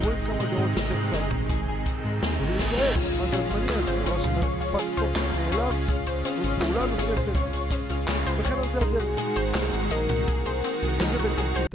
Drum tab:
CC |----------------|x---------------|----------------|----------------|
HH |x-x-x-x-x-x-x-x-|xxxxxxxxxxxxxxxx|xxxxxxxxxxxxxxxx|xxxxxxxxxxxxxxxx|
CP |----------------|----x-------x---|----x-------x---|----x-------x---|
SD |----o-o-----o-oo|----o-------o---|----o-o-----o---|----o-------o---|
T2 |--o----o--------|--o----o--------|-------o--------|--o----o--------|
BD |o------oo-o---o-|o-------o-------|o------oo-o---o-|o-------o-------|